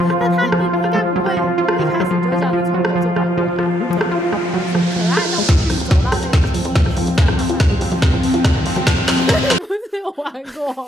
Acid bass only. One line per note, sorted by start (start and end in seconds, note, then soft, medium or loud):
0.21 0.43 F3 medium
0.42 0.49 C4 medium
0.52 0.59 F3 loud
0.73 0.81 F4 loud
0.94 0.99 G#3 loud
1.16 1.20 F#3 loud
1.37 1.44 F3 loud
1.58 1.65 F4 loud
1.79 1.89 D#3 medium
2.00 2.04 F#3 loud
2.11 2.18 F3 medium
2.32 2.39 F3 medium
2.53 2.60 F3 medium
2.74 2.81 F#3 medium
2.95 3.02 F3 medium
3.16 3.23 F3 medium
3.37 3.47 F3 loud
3.59 3.81 F3 medium
3.80 3.87 C4 medium
3.90 3.97 F3 loud
4.11 4.19 F4 loud
4.33 4.37 G#3 loud
4.54 4.58 F#3 loud
4.75 4.82 F3 loud
4.96 5.19 F3 medium
5.17 5.27 F4 medium
5.38 5.42 G#3 loud
5.49 5.56 F3 medium
5.70 5.77 F3 medium
5.91 5.98 F3 medium
6.12 6.19 F#3 medium
6.33 6.40 F3 medium
6.54 6.61 F3 medium
6.75 6.86 F3 loud
6.97 7.19 F3 medium
7.18 7.25 C4 medium
7.28 7.35 F3 loud
7.49 7.57 F4 loud
7.71 7.75 G#3 loud
7.92 7.96 F#3 loud
8.13 8.20 F3 loud
8.34 8.41 F4 loud
8.55 8.65 D#3 medium
8.76 8.80 F#3 loud
8.87 8.94 F3 medium
9.08 9.15 F3 medium
9.29 9.36 F3 medium
9.50 9.57 F3 medium